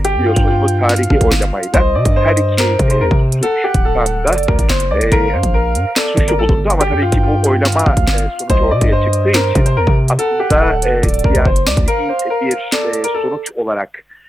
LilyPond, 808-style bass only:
\new Staff \with { instrumentName = "808-style bass" } { \clef bass \time 4/4 \key g \minor \tempo 4 = 142 g,,16 g,8 g,4.~ g,16 g,,16 d,16 g,,8 r8 | c,8 c16 g,4.~ g,16 c8 ees,16 c8. | r8. d,,4~ d,,16 fis,,8 d,16 a,,16 fis,,8 d,16 fis,,16 | g,,8 g,16 bes,,8. g,16 r8. g,,8 bes,,16 g,,8.~ |
g,,16 g,8 g,4.~ g,16 g,,16 d,16 g,,8 r8 | c,8 c16 g,4.~ g,16 c8 ees,16 c8. | r8. d,,8. fis,,8 d,,8 d,8 fis,,8 d,16 d,16 | r1 | }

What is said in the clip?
biliyorsunuz bu tarihi oylamayla her iki e, suçtan da e, suçlu bulundu. Ama tabii ki bu oylama e, sonucu ortaya çıktığı için aslında e, siyasi bir e, sonuç olarak